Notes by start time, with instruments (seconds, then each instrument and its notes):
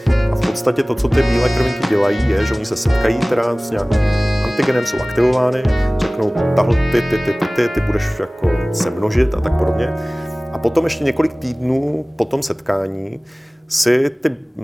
Already playing: felt piano A#2 A#3 G#4 C5 C#5
0.07 upright bass G#1, felt piano A#2 A#3 G#4 C5, muted trumpet F4, kick, shaker
0.11 felt piano C#5
0.42 finger snap, snare, clap, closed hi-hat, shaker
0.64 shaker
0.79 shaker
0.97 upright bass A1, shaker
1.11 upright bass A#1, felt piano A#2 A#3 F4 F#4 G#4, muted trumpet D#4, kick, closed hi-hat, shaker
1.15 felt piano C#5
1.33 shaker
1.49 shaker
1.68 shaker
1.82 muted trumpet F#4, finger snap, snare, clap, closed hi-hat, shaker
2.03 shaker
2.17 upright bass C#2, shaker
2.36 muted trumpet A#4, shaker
2.54 closed hi-hat, shaker
2.73 shaker
2.86 upright bass A#1, felt piano A#2 A#3 F4 F#4 G#4, muted trumpet A#4, kick, shaker
2.90 felt piano C#5
3.21 finger snap, snare, clap, closed hi-hat, shaker
3.43 shaker
3.58 shaker
3.77 upright bass G1, shaker
3.90 upright bass G#1, felt piano G#3 D#4 F#4 A#4, muted trumpet G#4, kick, closed hi-hat, shaker
3.95 felt piano C5
4.12 shaker
4.28 shaker
4.62 muted trumpet A#4, snare, clap, closed hi-hat, shaker
4.82 shaker
4.97 upright bass A#1, shaker
5.17 muted trumpet G#4
5.33 closed hi-hat, shaker
5.52 shaker
5.65 upright bass F#1, felt piano G#3 D#4 F#4 A#4, muted trumpet F#4, kick, shaker
5.69 felt piano D#5
6.01 snare, clap, closed hi-hat, shaker
6.22 shaker
6.35 upright bass F1, felt piano F3 D#4 G#4 A4, shaker
6.39 felt piano C#5
6.57 shaker
6.71 muted trumpet D#4, kick, closed hi-hat
7.41 muted trumpet F4, snare, clap, closed hi-hat
7.76 upright bass G#1
7.96 muted trumpet F#4
8.12 closed hi-hat
8.43 upright bass A1, felt piano F3 D#4 G#4 A4, muted trumpet D#4, kick
8.48 felt piano B4
8.80 snare, clap, closed hi-hat
9.15 kick
9.35 upright bass D2
9.42 felt piano D#3
9.46 felt piano D#4
9.50 upright bass D#2, muted trumpet D#4, felt piano F4
9.55 felt piano F#4
9.59 felt piano C#5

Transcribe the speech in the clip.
A v podstatě to, co ty bílé krvinky dělají, je, že oni se setkají teda s nějakým antigenem, jsou aktivovány, řeknou, tahle ty, ty, ty, ty, ty, ty budeš jako se množit a tak podobně. A potom ještě několik týdnů po tom setkání si ty,